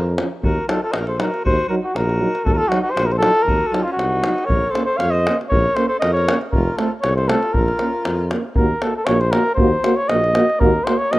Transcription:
Already playing: F2 F3 A#4
0.17 F3 C#4, davul high
0.42 D#2 F#4 A#4, davul low
0.67 F#3 D#4 F4 A4, davul high
0.82 F4 A4
0.91 A#1 A#4 C5 D#5, davul high
1.07 A4 C5, davul high
1.18 F#3 D#4 F#4 A#4, davul high
1.34 davul high
1.44 D#2 F#4 C5, davul low
1.68 F#3 D#4 F#4 A#4
1.81 D#4 F#4
1.92 A#1 F#4 A#4
1.96 davul high
2.09 davul high
2.19 F#3 D#4
2.35 davul high
2.43 D#2 F#4 A4, davul low
2.52 F#4 A#4
2.57 F4 A4
2.69 F#3 D#4 F#4, davul high
2.82 D#4 F#4
2.91 F#4 C5
2.96 A#1, davul high
3.06 F#4 A#4
3.12 A4 C5, davul high
3.18 F#3 D#4 F4 A4
3.23 davul high
3.42 D#2 A#4
3.48 F#4, davul low
3.67 A4
3.72 F#3 D#4 F4, davul high
3.83 C#4 F4
3.88 davul high
3.93 F#4
3.97 C2 D#4, davul high
4.23 F#3 D#4, davul high
4.38 davul high
4.45 A#1 A#4 C#5
4.50 davul low
4.69 A4 C5
4.74 A#3 C#4, davul high
4.85 A4 C5
4.97 F2 C#5 F5, davul high
5.10 C5 D#5
5.15 davul high
5.25 A#3 C#4, davul high
5.41 davul high
5.49 A#1 A#4 C#5, davul low
5.74 A#3 C#4 A4 C5, davul high
5.88 A4 C5
6.00 F2 A#4 D#5, davul high
6.13 A#4 C#5, davul high
6.28 A#3 C#4, davul high
6.41 davul high
6.52 F1 F4 A#4, davul low
6.77 A3 C4 F4 A4, davul high
7.02 C2 A4 C#5, davul high
7.16 A4 C5, davul high
7.28 A3 C4 F4 A4, davul high
7.43 davul high
7.53 A#1 F4 A#4, davul low
7.68 davul high
7.79 A#3 C#4, davul high
8.05 F2, davul high
8.31 A#3 C#4, davul high
8.56 D#2 A#3 F#4 A#4, davul low
8.82 A#3 F#4 A4, davul high
8.96 A4
9.05 A#1 A#3 F#4 C#5, davul high
9.20 C5, davul high
9.31 A#3 F#4 A#4, davul high
9.55 A#3 C5, davul low
9.60 D#2 F#4
9.84 A#3 F#4, davul high
9.96 C#5
10.09 A#1 A#3 F#4 D#5, davul high
10.24 davul high
10.35 A#3 F#4, davul high
10.50 davul high
10.60 D#2 A#3 F#4 A#4, davul low
10.84 A#3 F#4 C5, davul high
10.98 C#5
11.11 A#1 A#3 F#4 D#5, davul high

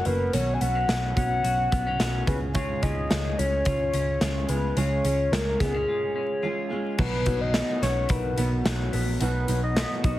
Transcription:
Already playing: F#3 C#4 F#4
0.05 F#1 F#3 A#3 C#4 F#4 A#4 B4, closed hi-hat
0.33 B1 B2 D#3 F#3 B3 C#4 F#4 C#5, closed hi-hat
0.54 G#5
0.60 B1 F#3 B3 C#4 F#4 F#5, closed hi-hat
0.75 C#4
0.88 B1 F#3 B3 C#4 F#4, snare, closed hi-hat
1.16 B1 F#3 B3 C#4 F#4 F#5, kick, closed hi-hat
1.44 B1 F#4, closed hi-hat
1.72 B1 B3, kick, closed hi-hat
1.87 C#4
1.99 B1 F#3 B3 C#4 F#4, snare, closed hi-hat
2.26 C#2 C#3 C#4 F4 G#4 B4, kick, closed hi-hat
2.54 C#3 G#3 C#4 F4 G#4 C#5, kick, closed hi-hat
2.82 C#2 C#4 F4 G#4 D#5, kick, closed hi-hat
3.09 C#2 G#3 C#4 F4 G#4, snare, closed hi-hat
3.37 C#2 C#4 F4 G#4 C#5, closed hi-hat
3.65 C#2 F4, kick, closed hi-hat
3.94 C#2 C#4, closed hi-hat
4.21 C#2 G#3 C#4 F4 G#4, snare, closed hi-hat
4.49 C#2 G#3 C#4 F4 G#4 B4, closed hi-hat
4.77 C#2 C#3 G#3 C#4 F4 G#4 C#5, closed hi-hat
5.04 C#2 C#4 F4 G#4, closed hi-hat
5.32 C#2 G#3 C#4 F4 G#4 A#4, snare, closed hi-hat
5.60 C#2 B3 C#4 F4 G#4, kick, snare, closed hi-hat
5.74 C#4
5.88 F4
6.16 C#4
6.43 G#3 C#4 F4 G#4
6.70 G#3 C#4 F4 G#4
6.98 B1 B2 F#3 B3 D#4 F#4 B4, kick, crash
7.26 B1 F#3 B3 D#4 F#4, kick, closed hi-hat
7.41 D#5
7.53 F#3 B3 D#4 F#4, snare, closed hi-hat
7.81 B1 B3 D#4 F#4 C#5, snare, closed hi-hat
8.09 B1 D#3 B4, kick, closed hi-hat
8.36 B1 B3 D#4 F#4, closed hi-hat
8.64 B1 F#3 B3 D#4 F#4, snare, closed hi-hat
8.93 A#1 B3, open hi-hat
9.20 B1 B2 F#3 B3 D#4 F#4 B4, closed hi-hat
9.48 B1 F#3 B3 D#4 F#4, closed hi-hat
9.63 D#5
9.75 F#3 B3 D#4 F#4, snare, closed hi-hat
10.03 B1 B3 D#4 F#4 D#5, kick, closed hi-hat

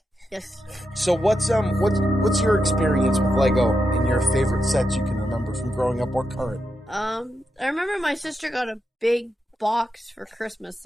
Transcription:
0.26 C2 G2 C4 D#4 D#5
0.72 G4 C5
2.00 D#5
4.13 C3
5.44 D#4
5.87 G#4 C5

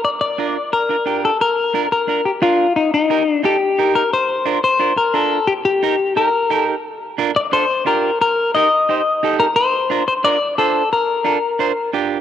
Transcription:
0.05 D5
0.21 D5
0.38 D4 F4 A#4
0.73 A#4
0.89 D4 F4 A#4
1.06 D4 F4 G4
1.25 A4
1.41 A#4
1.74 D4 F4 A#4
1.92 A#4
2.08 D4 F4 A#4
2.25 G4
2.41 D4 F4 A#4
2.76 D#4
2.94 D#4
3.10 D#4 G4 A#4
3.29 D4
3.43 D#4 G4 A4
3.79 D#4 G4 A#4
3.96 A#4
4.14 C5
4.46 D4 F4 A#4
4.64 C5
4.80 D4 F4 A#4
4.98 A#4
5.14 D4 F4 A4 A#4
5.48 G4
5.65 G4
5.83 D#4 G4 A#4
6.16 D#4 G4 A#4
6.50 D#4 G4 A4 A#4
7.18 D4 F4 A#4
7.36 D5
7.52 D4 F4 A4 C5
7.86 D4 F4 G4 A#4
8.21 A#4
8.55 D#4 G4 A#4 D#5
8.89 D#4 G4 C5
9.23 D#4 G4 A4
9.40 A#4
9.56 C5
9.90 D4 F4 A#4
10.08 C5
10.24 D4 F4 A#4 D5
10.58 D4 F4 A4 C5
10.93 A#4
11.24 D4 F4 A4
11.59 D4 F4 C5
11.93 D4 F4 G4

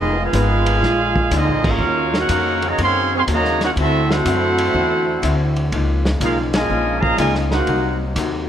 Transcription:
Already playing: F1 D#3 F3 G#3 B3 D#4 F4 G#4 D#5
0.18 G#3 B3 F4
0.24 D#4 G#4 B4 F5
0.33 G#1 F3 B3 D#4 G#4, kick, hi-hat pedal, ride
0.66 ride
0.81 A#1 A#2 D3 G#3 A#3 D4, kick, snare
0.86 F4
1.16 kick
1.31 D2 A#2 G#3 D4 D#4 F4, kick, hi-hat pedal, ride
1.35 C4 F4 G#4 D#5
1.47 A#1
1.63 G#1, kick, crash
1.67 A#3 C#4 D#4 F4 A#4 C#5 F5
1.78 D#2 C#3 D#3 D#4 F#4
1.83 A#3 C#4 F#4
2.14 A#3 C#4 F#4 A#4, snare
2.18 D#4 C#5 F#5
2.29 F2 D#3 A#3 C#4 F#4, kick, hi-hat pedal, ride
2.62 C#3 F#3 A#3, ride
2.68 F#4 C#5 D#5 A#5
2.78 F#2 D#3 A#3 C4 C#4 F#4 G#4 C#5, kick, ride
2.83 F5 C6
3.15 C4 G#4 C#5 F5 C6
3.28 D#2 C#3 D#3 F#3 A#3 C#4 F#4, kick, hi-hat pedal, ride
3.33 F#4 C#5 D#5 A#5
3.44 snare
3.61 A#3 C#4 D#4 F#4 A#4 C#5 F#5, snare, ride
3.75 D2 D3 C4 E4, kick, ride
3.79 A3 C4 E4 F#4 A4 E5
4.11 A3 C4 E4 F#4 A4 C5 F#5, snare
4.25 F#2 D3 C4 E4 F#4, kick, hi-hat pedal, ride
4.58 ride
4.73 E2 D3 C4 E4 F#4, kick
5.22 D2 D3 C4 E4 F#4, kick, hi-hat pedal, ride
5.56 ride
5.72 C#2 C#3 F3 A#3 D#4 F4, kick, ride
6.05 snare
6.20 B1 C#3 G#3 A#3 D#4 F4 G#4 A#4 F5, kick, hi-hat pedal, ride
6.53 A#2 F3 G#3 F4 A#4 D#5 G#5, snare, ride
6.70 A#1 C#3 A#3 D#4 F4
6.99 A#2 F3 A#3 G#4 D#5 F5 A#5, kick
7.16 C#2 A#2 C#3 F3 G#3 A#3 D#4 F4 A#4 D#5 G#5, kick, hi-hat pedal, ride
7.35 snare
7.50 A#3 D#4 F#4 A#4 C5 F#5, snare
7.67 C2 C3 F#3 A#3 D#4 F#4, kick, ride
8.16 D#2 C3 A#3 D#4 F#4, kick, hi-hat pedal, ride

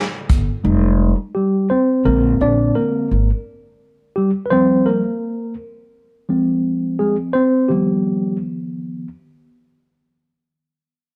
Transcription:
Already playing: F4 A4
0.29 G1, kick, closed hi-hat
0.64 F1 G3 G#3 D#4
1.35 G3 G4
1.70 C4 C5
2.05 A#1 D3 G#3 A#3 C4 A#4
2.41 A#1 D4 D5
2.75 A#3 A#4
3.11 G#1
4.16 G3 G4
4.46 B4
4.50 F3 G3 C4 C5
4.86 A#3 A#4
6.29 F3 G#3 C4
6.99 G#3 G#4
7.33 C4 C5
7.68 D#3 F3 G3 B3 G4

